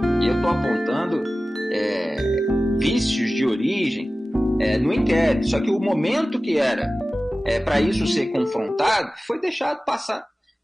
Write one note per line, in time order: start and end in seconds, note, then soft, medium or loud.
0.00 0.42 A#1 medium
0.00 2.44 A3 medium
0.00 2.45 C4 medium
0.00 0.10 C#4 soft
0.00 2.46 F4 medium
0.00 1.22 F4 medium
0.08 2.48 D4 medium
0.51 0.61 D2 medium
0.64 1.27 A4 medium
1.25 1.54 F4 medium
1.55 2.20 A4 loud
2.18 2.33 C2 medium
2.18 3.38 G4 medium
2.48 2.90 F1 loud
2.48 4.30 A3 medium
2.48 4.31 C4 medium
2.48 4.31 E4 medium
2.48 4.31 G4 medium
2.99 3.09 A1 medium
4.34 4.60 G#1 medium
4.34 4.96 A#3 medium
4.34 4.96 C4 medium
4.34 4.96 D#4 medium
4.34 4.97 F#4 medium
4.66 4.81 C2 medium
4.96 5.37 G1 loud
4.96 7.09 A3 medium
4.96 7.09 B3 medium
4.96 7.09 D4 medium
4.96 7.10 F4 medium
5.46 5.56 B1 medium
6.82 6.97 A1 medium
6.82 6.99 F5 medium
7.01 7.12 D5 medium
7.13 7.28 G1 medium
7.13 7.30 B4 medium
7.32 7.42 F#1 medium
7.32 7.61 G4 medium
7.45 7.85 F1 medium
7.74 8.18 G3 medium
7.74 8.18 A3 medium
7.74 8.19 E4 medium
7.94 8.04 A1 medium
8.06 8.38 F4 medium
8.37 8.66 A4 medium
8.69 8.85 G4 medium
8.87 8.90 A#4 medium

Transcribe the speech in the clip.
eu estou apontando é, vícios de origem é, no inquérito, só que o momento que era é, para isso ser confrontado foi deixado passar.